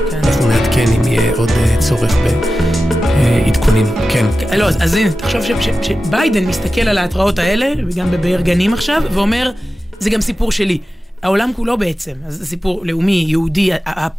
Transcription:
Already playing: G#3 C#4 D#4 F#4 B4
0.10 shaker
0.23 C#2 G#3 C#4 D#4 F#4 B4, open hi-hat
0.41 shaker
0.52 E1 A3 D4 E4
0.56 F#4 C#5, shaker
0.72 shaker
0.86 E1, open hi-hat
1.04 shaker
1.18 cross-stick, shaker
1.34 cross-stick, shaker
1.48 E1 A3 D4 E4 F#4 B4, kick, open hi-hat
1.65 kick, shaker
1.80 D2, shaker
1.97 shaker
2.09 B1 A3 D4 E4, kick, open hi-hat
2.14 F#4 B4
2.28 D2, shaker
2.43 cross-stick, shaker
2.59 E2, cross-stick, shaker
2.74 open hi-hat
2.91 cross-stick, shaker
3.02 F#1 G#3 C#4 E4, kick, shaker
3.07 F#4 B4
3.23 shaker
3.36 F#1
3.53 kick, shaker
3.68 cross-stick, shaker
3.85 shaker
3.96 F#1 G#3 C#4 E4
4.01 F#4 B4
4.16 shaker
4.30 kick, shaker
4.48 shaker
4.62 F#1
4.78 kick, shaker
4.93 cross-stick, shaker
5.10 shaker
5.22 F#1 G#3 C#4 E4 F#4 B4
5.42 shaker
5.52 F#1 G#3 C#4 E4
5.56 F#4 C#5, shaker
5.73 shaker
5.87 F#1
6.04 shaker
6.18 cross-stick, shaker
6.35 shaker
6.45 F#1 G#3 C#4 E4
6.50 F#4 B4
6.65 kick, shaker
6.80 E1, shaker
6.97 shaker
7.11 kick
7.27 F#1, shaker
7.43 cross-stick, shaker
7.60 shaker
7.74 B1
7.91 shaker
8.02 C#2 G#3 C#4 D#4, kick
8.06 F#4 B4, shaker
8.23 shaker
8.37 C#2
8.53 kick, shaker
8.68 cross-stick, shaker
8.85 shaker
8.96 C#2 G#3 C#4 D#4
9.01 F#4 B4
9.16 shaker
9.30 kick, shaker
9.48 shaker
9.62 C#2
9.78 kick, shaker
9.93 cross-stick, shaker
10.10 shaker
10.22 C#2 G#3 C#4 D#4 F#4 B4
10.42 shaker
10.52 E1 A3 D4 E4
10.56 F#4 C#5, shaker
10.73 shaker
10.86 E1
11.04 shaker
11.18 cross-stick, shaker
11.35 shaker
11.45 E1 A3 D4 E4
11.51 F#4 B4
11.65 kick, shaker
11.81 shaker
11.97 shaker
12.11 E1, kick
12.29 shaker
12.43 cross-stick, shaker
12.60 shaker
12.91 shaker

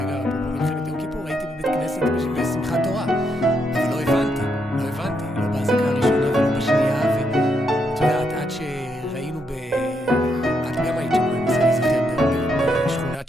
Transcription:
Already playing: G2 G4 E5
0.25 B3
0.59 D#3
0.94 D#4
1.30 D#5
1.64 C4 D#4 C5 F#5
2.01 E2 B3 F#4 G#4 B4
2.37 B2 D#4 D#5
2.72 E3 E4 E5
3.06 G#3 F#4 F#5
3.41 B2 E4 E5
3.75 D#4 D#5
4.06 C#2 C#4 E4 G#4 C#5
4.40 G#2
4.72 C#3
5.04 E3
5.36 G#2
5.68 B3 B4
6.02 C#2 A3 E4 F#4 A4
6.34 A2 C#4 C#5
6.67 C#3 D#4 D#5
7.01 A2 E4 E5
7.33 C#3 F#4 F#5
7.68 A4 A5
8.00 D#3 F#4 B4 D#5 F#5
8.34 F#3
9.03 F#3
9.72 C4 C5
10.08 E2 B3 F#4 G#4 B4
10.43 B2 D#4 D#5
10.77 E3 E4 E5
11.11 G#3 F#4 F#5
11.47 B2 E4 E5
11.52 D#5
11.61 E4 E5
11.82 D#4 D#5
12.18 E2 C#4 E4 A4 C#5
12.49 C#3 D#5
12.59 C#5
12.68 B4
12.75 C#5
12.85 E3

